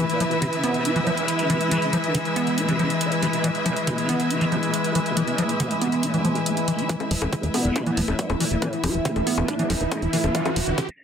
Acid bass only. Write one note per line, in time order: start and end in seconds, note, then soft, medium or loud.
0.20 0.25 F3 medium
0.42 0.44 D3 loud
0.63 0.87 B3 medium
0.85 0.91 E4 medium
0.96 1.00 E3 medium
1.07 1.11 F3 medium
1.50 1.54 E3 medium
1.71 1.78 E3 medium
1.93 1.97 F3 medium
2.15 2.17 D3 loud
2.36 2.59 B3 medium
2.58 2.64 E4 medium
2.69 2.73 E3 medium
2.79 2.84 F3 medium
3.22 3.27 E3 medium
3.44 3.50 E3 medium
3.66 3.70 F3 medium
3.87 3.90 D3 loud
4.09 4.32 B3 medium
4.30 4.37 E4 medium
4.41 4.45 E3 medium
4.52 4.56 F3 medium
4.95 4.99 E3 medium
5.17 5.23 E3 medium
5.38 5.43 F3 medium
5.60 5.62 D3 loud
5.82 6.05 B3 medium
6.03 6.09 E4 medium
6.14 6.18 E3 medium
6.25 6.29 F3 medium
6.68 6.72 E3 medium
6.89 6.96 E3 medium
7.11 7.15 F3 medium
7.33 7.35 D3 loud
7.54 7.77 B3 medium
7.76 7.82 E4 medium
7.87 7.91 E3 medium
7.97 8.02 F3 medium
8.40 8.45 E3 medium
8.62 8.68 E3 medium
8.84 8.88 F3 medium
9.05 9.08 D3 loud
9.27 9.50 B3 medium
9.48 9.55 E4 medium
9.59 9.63 E3 medium
9.70 9.74 F3 medium
10.13 10.17 E3 medium
10.35 10.41 E3 medium
10.56 10.61 F3 medium
10.78 10.80 D3 loud